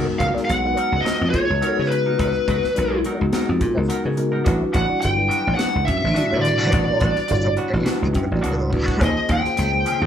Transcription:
Already playing: G#3 B3 D#4 F#4 A#4
0.06 muted clean electric guitar stroke
0.19 C#2 F#3 B3 D#4 A#4 F5, kick, closed hi-hat
0.35 G#3 B3 D#4 F#4 G#4, muted clean electric guitar stroke, muted slap bass stroke, snare
0.45 F#5, muted clean electric guitar stroke
0.49 B1, closed hi-hat
0.64 G#3 B3 D#4 F#4 B4
0.77 F#3 B3 D#4 A#4, closed hi-hat
0.92 C#2, muted clean electric guitar stroke
1.01 F#3 D#5
1.05 B3 D#4 A#4, muted slap bass stroke, snare, closed hi-hat
1.21 F2, muted clean electric guitar stroke
1.30 C#5, muted clean electric guitar stroke, closed hi-hat
1.34 A#2, kick
1.50 C#2
1.61 F#3 G#3 B3 D#4 F#4 A#4, closed hi-hat
1.76 C#3 G#3 B3 D#4 F#4 B4, muted clean electric guitar stroke
1.87 B4
1.91 muted clean electric guitar stroke, closed hi-hat
2.06 B3 D#4 A#4
2.19 C#2 F#3 B3 D#4 A#4, kick, closed hi-hat
2.35 muted clean electric guitar stroke
2.48 C#2 F#3 B3 D#4 A#4, kick, closed hi-hat
2.64 muted clean electric guitar stroke, muted slap bass stroke, snare
2.75 B1 G#3 B3 D#4 F#4 A#4, muted clean electric guitar stroke, closed hi-hat
3.05 F#3 B3 D#4 A#4, closed hi-hat
3.18 C#2 G#3 B3 D#4 F#4 G#4, muted clean electric guitar stroke
3.33 F#3 B3 D#4 A#4, muted slap bass stroke, snare, closed hi-hat
3.49 F2, muted clean electric guitar stroke
3.61 A#2, muted clean electric guitar stroke, kick, closed hi-hat
3.75 C#2 G#3 B3 D#4 F#4 A#4
3.89 F#3 B3 D#4 A#4, closed hi-hat
4.04 C#3, muted clean electric guitar stroke
4.17 G#3 B3 D#4 F#4 A#4, muted clean electric guitar stroke, closed hi-hat
4.32 B3 D#4 A#4
4.44 A1 G3 B3 D4 E4 F#4 B4, kick, closed hi-hat
4.60 muted clean electric guitar stroke
4.72 A1 G3 B3 D4 F#4 F#5, kick, closed hi-hat
4.88 G3 D4 E4 F#4 D5, muted clean electric guitar stroke, muted slap bass stroke
5.00 G5, muted clean electric guitar stroke, closed hi-hat
5.04 G1
5.16 F#3 G3 D4 E4 B4
5.29 G3 B3 D4 F#4, closed hi-hat
5.44 A1, muted clean electric guitar stroke
5.55 G3 B3 D4 F#4 F#5
5.59 muted slap bass stroke, snare, closed hi-hat
5.73 C#2, muted clean electric guitar stroke
5.85 F#2 E5, muted clean electric guitar stroke, kick, closed hi-hat
6.04 A1
6.14 G3 B3 D4 E4 F#4 D5, closed hi-hat
6.30 A2 G3 D4 E4 F#4 B4, muted clean electric guitar stroke
6.41 D5, muted clean electric guitar stroke, closed hi-hat
6.58 B3 D4 F#4
6.71 A1 G3 B3 D4 F#4, kick, closed hi-hat
6.86 muted clean electric guitar stroke
7.00 A1 G3 B3 D4 F#4, kick, closed hi-hat
7.16 muted clean electric guitar stroke, muted slap bass stroke, snare
7.28 G1 G3 D4 E4 F#4 C#5, muted clean electric guitar stroke, closed hi-hat
7.57 G3 B3 D4 F#4, closed hi-hat
7.72 A1 G3 D4 E4 F#4 B4, muted clean electric guitar stroke
7.85 G3 B3 D4 F#4, muted slap bass stroke, snare, closed hi-hat
7.99 C#2, muted clean electric guitar stroke
8.13 F#2 G5, muted clean electric guitar stroke, kick, closed hi-hat
8.30 A1 G3 D4 E4 F#4 D5
8.41 C#2 G3 B3 D4 F#4 F#5, closed hi-hat
8.57 muted clean electric guitar stroke
8.70 D2 G3 D4 E4 F#4 B4 D5, muted clean electric guitar stroke, kick
8.86 B3 D4 F#4, kick
8.99 D#2 D#3 F3 A#3 C4 C#4 F4 G#4 C5, kick, closed hi-hat
9.04 D#5
9.15 muted clean electric guitar stroke
9.29 D#2 F3 C4 C#4 G#4 G5, kick, closed hi-hat
9.44 A#3 C#4 F4 G#4 C5, muted clean electric guitar stroke, muted slap bass stroke, snare
9.56 C#2, muted clean electric guitar stroke, closed hi-hat
9.72 A#3 C#4 F4 G#4 C5
9.85 F3 C4 C#4 G#4, closed hi-hat
10.01 D#2, muted clean electric guitar stroke

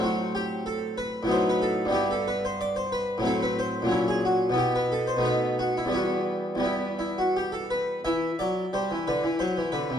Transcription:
Already playing: A2 F#3
0.00 C4 F#4
0.35 G4
0.66 A4
0.98 B4
1.23 A2 F#3
1.27 B3 D#4
1.31 C5
1.49 B4
1.62 A4
1.85 G2 G3
1.91 B3 E4 G4
2.11 A4
2.28 B4
2.45 C5
2.61 D5
2.76 C5
2.92 B4
3.18 A2 F#3
3.22 C4 E4 A4
3.43 B4
3.59 C5
3.82 A#2 F#3
3.87 C#4
3.91 E4
4.08 G#4
4.25 F#4
4.50 B2 B3
4.54 E4
4.58 G4
4.76 B4
4.92 A4
5.07 C5
5.17 B2 A3
5.21 B3 D#4
5.25 B4
5.59 F#4
5.77 E4
5.85 E2 G3
5.90 B3 E4
5.94 F#4
6.55 E2 G3
6.60 B3 E4
6.99 E4
7.18 F#4
7.37 G4
7.52 A4
7.70 B4
8.05 E3 E4 E5
8.39 F#3 D5
8.73 G3 C5
8.91 E3
9.07 D3 B4
9.24 E3
9.39 F#3 C5
9.57 E3
9.72 D3 B4
9.90 C3

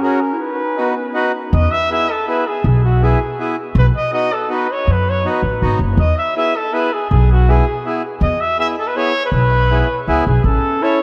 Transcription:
Already playing: C#4
0.02 C#4 F#4 G#4 A#4
0.20 A#4
0.33 E4
0.40 D#4 B4
0.77 B3 D#4 F#4 B4
1.14 D#4 F#4 B4
1.53 E2 D#5
1.71 E5
1.90 B3 E4 G#4 E5
2.11 A4
2.27 B3 E4 G#4 B4
2.47 G#4
2.64 B1 G#4
2.85 F#4
3.02 B3 E4 G#4
3.39 B3 E4 G#4
3.75 B1 B4
3.96 D#5
4.12 B3 D#4 F#4 D#5
4.33 A4
4.49 B3 D#4 F#4 B4
4.72 C#5
4.87 F#2
4.92 B4
5.10 C#5
5.24 B3 D#4 F#4
5.29 B4
5.43 A1
5.61 G#1 B3 D#4 F#4
5.79 F#1
5.97 E2 D#5
6.18 E5
6.36 B3 E4 G#4 E5
6.56 A4
6.73 B3 E4 G#4 B4
6.93 G#4
7.10 B1 G#4
7.32 F#4
7.48 B3 E4 G#4
7.85 B3 E4 G#4
8.21 E2 D#5
8.41 E5
8.59 B3 E4 G#4 E5
8.79 A4
8.87 B4
8.96 B3 E4 G#4 C#5
9.25 B4
9.32 B1 B4
9.71 B3 E4 G#4
10.08 C#2 B3 E4 G#4
10.27 B1 G#4
10.44 A1 C#4 A4
10.82 C#4 E4 A4 C#5

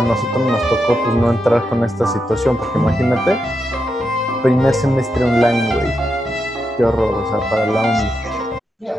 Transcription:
0.05 G#2 C5
0.32 C4 D#4 G#4
0.48 D#5
0.60 D#2 D5
0.89 C4 D#4 G#4 C5
1.03 G#4
1.17 G2 G4
1.46 B3 D4 G4
1.74 G2
2.03 B3 D4 G4
2.30 C2 A#4
2.45 C5
2.59 C4 E4 G4 C5
2.84 G2 E5 F5
3.02 F5
3.15 C4 E4 G4 G5
3.31 F5
3.43 C2 E5
3.71 C4 E4 G4 C5
3.88 A#4
4.00 A1 C5
4.27 C4 E4 G4
4.56 G#1 A#4
4.71 C5
4.84 C4 D#4 G#4 C5
5.13 D#2 E5
5.28 F5
5.41 C4 D#4 G#4 G5
5.69 C#2 F5
5.83 E5
5.98 C#4 F4 G#4 F5
6.25 B1 E5
6.55 C#4 F4 G#4
6.82 C2 A#4
6.99 C5
7.11 C4 E4 G4 C5
7.39 G2 E5
7.56 F5
7.68 C4 E4 G4 G5
7.84 F5
7.96 C2 E5
8.24 C4 E4 G4 C5
8.40 A#4
8.52 A#1 C5

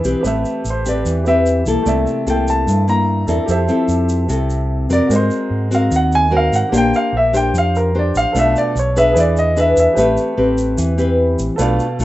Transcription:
Already playing: E3 G#4 B4 D5 E5
0.04 B1 C4 G4 B4, shaker
0.21 A1 G4 B4, shaker
0.26 A3 E5
0.45 shaker
0.65 A1, shaker
0.70 C5
0.86 C4 G4 B4 D5, shaker
1.05 E2 E3, shaker
1.24 C4 G4 B4 E5, shaker
1.28 B4 E5
1.46 shaker
1.66 B1 A#3 E4 A4, shaker
1.83 C2 C3 A3 D5, shaker
1.89 E5
2.07 shaker
2.27 C2 A#3 E4 A4 G5, shaker
2.48 A5, shaker
2.67 G2, shaker
2.88 A#3 E4 A#5, shaker
3.27 E2 C4 E4 A4 A#4 D5 E5, shaker
3.46 F2 F3 G4 A4 C5, shaker
3.52 E5
3.68 C4 E4 A4, shaker
3.88 F2, shaker
4.09 shaker
4.29 C2 C3 C4 E4 A4, shaker
4.50 shaker
4.89 F2 C4 F#4 A#4 D5, shaker
5.07 G#2 G#3 F#4 A#4 C5, shaker
5.13 C5 D#5
5.31 shaker
5.50 G#2
5.71 C4 F#4 A#4 F5, shaker
5.91 D#2 D#3, shaker
5.96 F#5
6.12 G#5, shaker
6.30 C4 F#4 A#4 C5 F#5
6.37 F5
6.52 G#2 F#5, shaker
6.69 A#1 A#3 D4 G4 C5
6.73 D5 F5, shaker
6.78 G5
6.94 F5, shaker
7.13 A#1
7.17 E5
7.33 D4 G4 C5 G5, shaker
7.53 F2 F3, shaker
7.58 F5
7.75 A#4, shaker
7.95 D4 G4 C5
7.99 D5
8.15 A1 F5, shaker
8.32 B1 B2 A3 A4 B4 D5, shaker
8.36 D4 F4 E5 F5
8.56 D5, shaker
8.75 B1 C#5, shaker
8.96 D4 G#4 B4 E5, shaker
9.12 E2 E3 G#4 B4
9.16 D5 E5, shaker
9.37 D#5, shaker
9.57 D4 G#4 B4 E5, shaker
9.77 E2 E5, shaker
9.93 A1 C4 G4 B4, shaker
9.97 A3 G4 B4 E5
10.17 shaker
10.37 A1 C4 G4 B4
10.58 shaker
10.78 E2 E3, shaker
10.98 C4 G4 B4, shaker
11.39 A1, shaker
11.56 B1 B2 A3 D4 F4 A4 B4, shaker
11.60 D5 F5
11.80 shaker
11.99 B1 A3 D4, shaker

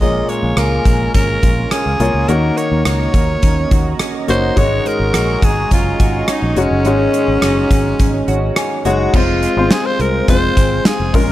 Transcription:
Already playing: C#4 C#6
0.00 A#1 A#2 G#3 A#3 F4 G#4 A#4 C#5 D#5 F5 G#5, kick, closed hi-hat
0.29 G#3 C#5, closed hi-hat
0.43 A#1
0.57 C#2 F4 A#4, cross-stick, closed hi-hat
0.85 A#1 G#3, kick, closed hi-hat
1.14 G#1 C#4 A#4, kick, closed hi-hat
1.43 A#1 F4, kick, closed hi-hat
1.71 C#4 G#4, cross-stick, closed hi-hat
1.86 C#2
2.00 C2 A#3 F4 G#4 C#5, closed hi-hat
2.14 C#2
2.28 D#2 D#3 A#3 D#4 F#4 A#4 C#5 D#5 A#5, closed hi-hat
2.57 A#3 C#5, closed hi-hat
2.71 D#2
2.85 C#2 F#4 C#5, cross-stick, closed hi-hat
3.14 D#2 A#3, kick, closed hi-hat
3.42 D#2 C#4, kick, closed hi-hat
3.71 D#2 F#4, kick, closed hi-hat
3.99 C#4, cross-stick, closed hi-hat
4.28 F#1 A#3 D#4 F#4 C5 C#5, closed hi-hat
4.56 G#1 G#2 D#3 G#3 D#4 F#4 G#4 C#5 C#6, kick, closed hi-hat
4.85 G#3 A#4, closed hi-hat
5.00 G#1
5.14 A#1 F#4, cross-stick, closed hi-hat
5.42 G#1 G#3 G#4, kick, closed hi-hat
5.71 F#1 C#4 F4, kick, closed hi-hat
6.00 G#1 F#4, kick, closed hi-hat
6.28 C#4 D#4, cross-stick, closed hi-hat
6.42 A#1
6.56 F1 G#3 C#4 D#4 F#4 C#5, closed hi-hat
6.71 F#1
6.85 G#1 G#2 D#3 G#3 D#4 F#4 C#5, closed hi-hat
7.14 G#3, closed hi-hat
7.28 G#1
7.42 F#1 F#4, cross-stick, closed hi-hat
7.71 G#1 G#3, kick, closed hi-hat
7.99 G#1 C#4, kick, closed hi-hat
8.28 G#1 F#4 C#5, closed hi-hat
8.56 C#4 G#5, cross-stick, closed hi-hat
8.85 F#1 G#3 D#4 F#4 C#5, closed hi-hat
9.14 F1 G#3 C4 F4 G#4 C5 F5 C6, kick, crash
9.42 G#3, closed hi-hat
9.57 G#1 G#3 C4 F4 C5
9.71 F4 G#4, snare, closed hi-hat
9.86 C5
9.99 C2 G#3 A#4, closed hi-hat
10.28 F1 G#3 C4 F4 C5, kick, closed hi-hat
10.57 G#1 C4, kick, closed hi-hat
10.85 F4 G#4, snare, closed hi-hat
11.00 F1
11.13 A#1 A#2 G#3 C#4 F4 A#4 C#5 A#5, kick, open hi-hat
11.28 G#1

